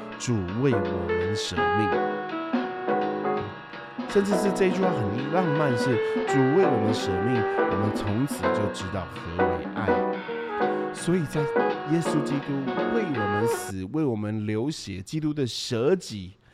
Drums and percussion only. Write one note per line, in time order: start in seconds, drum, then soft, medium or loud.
0.12 ride soft
0.48 ride soft
0.85 hi-hat pedal soft
0.85 ride medium
1.09 ride soft
1.21 hi-hat pedal soft
1.21 ride medium
1.44 ride soft
1.56 snare soft
1.56 ride medium
1.80 kick medium
1.92 hi-hat pedal soft
1.92 ride medium
2.29 ride medium
2.53 snare medium
2.53 ride medium
2.89 ride soft
3.01 hi-hat pedal medium
3.01 ride medium
3.37 ride medium
3.73 ride soft
3.98 snare soft
4.09 hi-hat pedal medium
4.09 ride medium
4.33 ride soft
4.45 ride medium
4.70 snare soft
4.70 ride soft
4.83 ride medium
5.06 kick soft
5.18 hi-hat pedal medium
5.18 ride medium
5.42 ride soft
5.55 ride medium
5.68 snare soft
5.80 snare soft
5.92 ride medium
6.15 snare soft
6.27 hi-hat pedal medium
6.27 ride medium
6.63 ride soft
6.87 snare medium
6.99 ride medium
7.23 kick medium
7.35 hi-hat pedal medium
7.35 ride medium
7.59 kick soft
7.59 ride soft
7.71 ride medium
7.83 snare soft
7.95 snare soft
8.07 ride medium
8.30 snare soft
8.43 hi-hat pedal medium
8.43 ride medium
8.79 ride medium
9.16 ride medium
9.40 ride soft
9.53 mid tom soft
9.65 mid tom medium
9.77 mid tom medium
9.89 snare medium
9.89 hi-hat pedal soft
10.12 kick medium
10.12 crash medium
10.61 hi-hat pedal soft
10.61 ride medium
10.97 ride medium
11.33 ride soft
11.58 snare soft
11.69 hi-hat pedal medium
11.69 ride medium
12.06 hi-hat pedal medium
12.06 ride medium
12.30 snare soft
12.30 ride soft
12.42 ride medium
12.66 snare soft
12.79 hi-hat pedal medium
12.79 ride medium
13.02 kick soft
13.14 ride medium
13.51 ride medium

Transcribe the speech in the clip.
主为我们舍命。好甚至是这句话很浪漫，是主为我们舍命，我们从此就知道何为爱。所以在耶稣基督为我们死，为我们流血，基督的舍己，